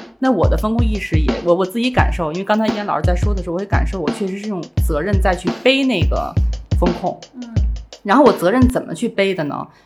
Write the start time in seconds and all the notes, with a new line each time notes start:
0.25 closed hi-hat
0.43 kick, closed hi-hat
0.58 closed hi-hat
0.79 kick, closed hi-hat
0.95 closed hi-hat
1.14 kick, closed hi-hat
1.28 snare, closed hi-hat
1.48 closed hi-hat
1.64 closed hi-hat
1.84 closed hi-hat
1.98 kick, closed hi-hat
2.35 closed hi-hat
2.54 closed hi-hat
2.68 snare, closed hi-hat
3.04 kick, closed hi-hat
3.23 kick, closed hi-hat
3.37 closed hi-hat
3.59 closed hi-hat
3.73 kick, closed hi-hat
3.93 closed hi-hat
4.08 snare, closed hi-hat
4.27 closed hi-hat
4.44 closed hi-hat
4.63 closed hi-hat
4.77 kick, closed hi-hat
5.13 kick, closed hi-hat
5.33 closed hi-hat
5.47 snare, closed hi-hat
5.83 closed hi-hat
6.02 kick, closed hi-hat
6.16 closed hi-hat
6.37 kick, closed hi-hat
6.53 closed hi-hat
6.72 kick, closed hi-hat
6.87 snare, closed hi-hat
7.07 closed hi-hat
7.23 closed hi-hat
7.42 closed hi-hat
7.57 kick, closed hi-hat
7.76 closed hi-hat
7.93 closed hi-hat
8.12 closed hi-hat
8.26 snare, closed hi-hat
8.62 kick, closed hi-hat